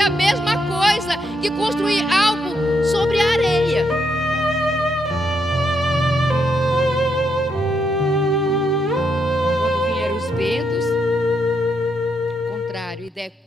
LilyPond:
<<
  \new Staff \with { instrumentName = "Viola" } { \time 6/8 \key bes \major \tempo 4. = 45 f'4. d'4. | bes'4. ees''4. | d''4. c''4. | g'4. c''4. |
bes'2~ bes'8 r8 | }
  \new Staff \with { instrumentName = "Harp" } { \time 6/8 \key bes \major <d, f bes d'>8 d8 f8 bes8 d'8 bes8 | ees,8 bes,8 ees8 c'8 g'8 c'8 | f,8 c8 ees8 a8 ges'8 a8 | g,8 d8 <bes g'>8 f,8 f8 <c' a'>8 |
<bes, f d' bes'>2. | }
>>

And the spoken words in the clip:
a mesma coisa que construir algo sobre a areia. Quando vieram os ventos contrário e der